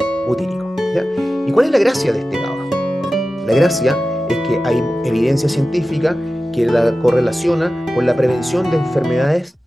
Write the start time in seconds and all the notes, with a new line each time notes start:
Already playing: E2 E3 G4
0.00 C#5
0.39 F#3
0.78 A4
1.17 C#4
1.56 F#4
1.94 C#3 A4
2.34 B4
2.72 F#3 C#5
3.03 C#5
3.12 G3 D5
3.51 E2 E3 A3 C#4 E5
3.90 C#5
4.29 E3 B4
4.70 A4
5.08 E2
5.50 A3
5.89 E3 A3
6.68 E2 A4
7.08 G4
7.49 E3
7.87 G4
8.28 B2
8.64 F#4
9.04 E3 E4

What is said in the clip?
butírico. ¿ya? ¿Y cuál es la gracia de este GABA? La gracia es que hay evidencia científica que la correlaciona con la prevención de enfermedades